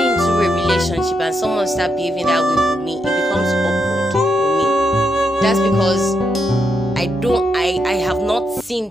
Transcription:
Already playing: steel-string acoustic guitar G2 B3 F4 G4, harmonica F5
0.16 steel-string acoustic guitar F2
0.20 harmonica D5
0.65 steel-string acoustic guitar E2
0.69 harmonica B4
0.96 steel-string acoustic guitar D2 F#4
1.45 steel-string acoustic guitar D4
1.75 steel-string acoustic guitar D2
2.24 steel-string acoustic guitar C4, harmonica D5
2.56 steel-string acoustic guitar D2 F#4, harmonica D5
3.04 steel-string acoustic guitar D4, harmonica C5
3.34 steel-string acoustic guitar F#2, harmonica C5
3.84 steel-string acoustic guitar G2
4.14 steel-string acoustic guitar A2 G4, harmonica C#5
4.63 steel-string acoustic guitar C#4
4.93 steel-string acoustic guitar A2
5.41 steel-string acoustic guitar G3
5.72 steel-string acoustic guitar A2 G4
6.20 steel-string acoustic guitar B3
6.35 steel-string acoustic guitar C#4
6.49 steel-string acoustic guitar B2
6.96 steel-string acoustic guitar C#3
7.29 steel-string acoustic guitar D2 F#4
7.77 steel-string acoustic guitar D4
8.07 steel-string acoustic guitar D2
8.57 steel-string acoustic guitar C4

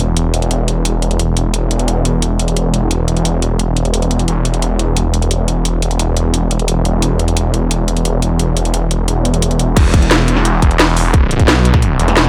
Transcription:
Already playing: detuned saw bass E1
0.17 closed hi-hat
0.34 closed hi-hat
0.42 closed hi-hat
0.51 closed hi-hat
0.68 closed hi-hat
0.85 closed hi-hat
1.02 closed hi-hat
1.11 closed hi-hat
1.19 closed hi-hat
1.37 closed hi-hat
1.54 closed hi-hat
1.71 closed hi-hat
1.79 closed hi-hat
1.88 closed hi-hat
2.05 closed hi-hat
2.22 closed hi-hat
2.39 closed hi-hat
2.48 closed hi-hat
2.57 closed hi-hat
2.74 closed hi-hat
2.91 closed hi-hat
3.08 closed hi-hat
3.17 closed hi-hat
3.25 closed hi-hat
3.42 closed hi-hat
3.59 closed hi-hat
3.77 closed hi-hat
3.85 closed hi-hat
3.94 closed hi-hat
4.02 closed hi-hat
4.11 closed hi-hat
4.19 closed hi-hat
4.28 detuned saw bass E1, closed hi-hat
4.45 closed hi-hat
4.54 closed hi-hat
4.62 closed hi-hat
4.79 closed hi-hat
4.97 closed hi-hat
5.14 closed hi-hat
5.22 closed hi-hat
5.31 closed hi-hat
5.48 closed hi-hat
5.65 closed hi-hat
5.82 closed hi-hat
5.91 closed hi-hat
5.99 closed hi-hat
6.17 closed hi-hat
6.34 closed hi-hat
6.51 closed hi-hat
6.59 closed hi-hat
6.68 closed hi-hat
6.85 closed hi-hat
7.02 closed hi-hat
7.19 closed hi-hat
7.28 closed hi-hat
7.37 closed hi-hat
7.54 closed hi-hat
7.71 closed hi-hat
7.88 closed hi-hat
7.97 closed hi-hat
8.05 closed hi-hat
8.22 closed hi-hat
8.39 closed hi-hat
8.57 closed hi-hat
8.65 closed hi-hat
8.74 closed hi-hat
8.91 closed hi-hat
9.08 closed hi-hat
9.25 closed hi-hat
9.34 closed hi-hat
9.42 closed hi-hat
9.51 closed hi-hat
9.59 closed hi-hat
9.77 detuned saw bass E1, kick, closed hi-hat, crash
9.94 kick, closed hi-hat
10.02 closed hi-hat
10.11 snare, closed hi-hat
10.28 closed hi-hat
10.37 snare
10.45 closed hi-hat
10.62 detuned saw bass E1, kick, closed hi-hat
10.71 closed hi-hat
10.79 snare, closed hi-hat
10.97 open hi-hat
11.14 kick, closed hi-hat
11.31 closed hi-hat
11.39 kick, closed hi-hat
11.48 detuned saw bass B1, snare, closed hi-hat
11.65 closed hi-hat
11.74 kick, snare
11.82 closed hi-hat
11.99 detuned saw bass E1, closed hi-hat
12.08 snare, closed hi-hat
12.17 detuned saw bass E1, snare, closed hi-hat
12.25 snare

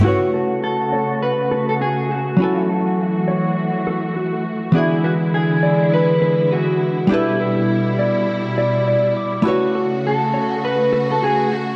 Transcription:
0.01 hollow-body jazz guitar A3 E4 F#4, clean electric guitar F#4
0.05 string section C#3 A3 F#4, hollow-body jazz guitar B4 C#5
0.34 clean electric guitar A4
0.64 clean electric guitar A4
0.93 clean electric guitar C#5
1.23 clean electric guitar B4
1.51 clean electric guitar A4
1.69 clean electric guitar A4
1.81 clean electric guitar F#4 G#4
2.11 clean electric guitar F#4
2.37 string section E3 F#4, hollow-body jazz guitar F#3 C#4 E4, clean electric guitar F#4
2.42 hollow-body jazz guitar A4 G#5
2.69 clean electric guitar A4
3.28 clean electric guitar C#5
3.87 clean electric guitar A4
4.16 clean electric guitar F#4
4.72 string section D3 G#3 E4, hollow-body jazz guitar E3 B3 D4, clean electric guitar E4 G#4
4.76 hollow-body jazz guitar F#4 G#4
5.04 clean electric guitar F#4 B4
5.34 clean electric guitar G#4
5.63 clean electric guitar D5
5.94 clean electric guitar B4
6.22 clean electric guitar B4
6.51 clean electric guitar F#4 G#4
7.07 string section B2 G3 E4, hollow-body jazz guitar G3 D4 E4, clean electric guitar G4
7.12 clean electric guitar E4, hollow-body jazz guitar A4 B4
7.40 clean electric guitar B4
7.99 clean electric guitar D5
8.58 clean electric guitar D5
8.88 clean electric guitar D5
9.17 clean electric guitar D6
9.42 string section C#3 A3 F#4, hollow-body jazz guitar A3 E4 F#4
9.46 clean electric guitar F#4, hollow-body jazz guitar B4 C#5
9.75 clean electric guitar A4
10.07 clean electric guitar A4
10.34 clean electric guitar C#5
10.65 clean electric guitar B4
10.93 clean electric guitar A4
11.11 clean electric guitar A4
11.22 clean electric guitar F#4 G#4
11.52 clean electric guitar F#4

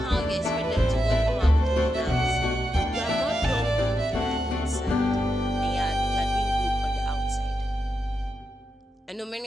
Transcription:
Already playing: violin A4
0.11 upright bass E2, steel-string acoustic guitar E3 A3 D4 E4 A4, violin D5
0.44 steel-string acoustic guitar E3 A3 D4 E4 A4, violin E5
0.63 steel-string acoustic guitar D4 E4 A4, violin B4
0.76 upright bass A1, steel-string acoustic guitar E3 G3 C4 E4 A4, violin C5
0.96 violin E5
1.10 steel-string acoustic guitar E3 G3 C4 E4 A4
1.28 violin B4
1.40 upright bass D2, steel-string acoustic guitar D3 A3 C4 F#4 A4, violin A4
1.60 violin C5
1.76 steel-string acoustic guitar D3 A3 C4 F#4 A4
1.94 steel-string acoustic guitar C4 F#4 A4, violin E5
2.07 upright bass B1, steel-string acoustic guitar B2 F#3 A3 D4 F#4, violin F#5
2.42 steel-string acoustic guitar B2 F#3 A3 D4 F#4
2.74 upright bass E2, steel-string acoustic guitar E3 A3 D4 E4 A4, violin G5
2.94 violin F5
3.06 steel-string acoustic guitar E3 A3 D4 E4 A4, violin E5
3.28 steel-string acoustic guitar D4 E4 A4, violin F5
3.42 upright bass A1, steel-string acoustic guitar E3 G3 C4 E4 A4, violin A5
3.65 violin D5
3.78 steel-string acoustic guitar E3 G3 C4 E4 A4
3.99 violin E5
4.13 upright bass D2, steel-string acoustic guitar D3 A3 C4 F#4 A4, violin F#5
4.50 steel-string acoustic guitar D3 A3 C4 F#4 A4
4.73 steel-string acoustic guitar C4 F#4 A4
4.87 upright bass G1, steel-string acoustic guitar G2 D3 F3 B3 D4, violin G5
4.91 steel-string acoustic guitar G4

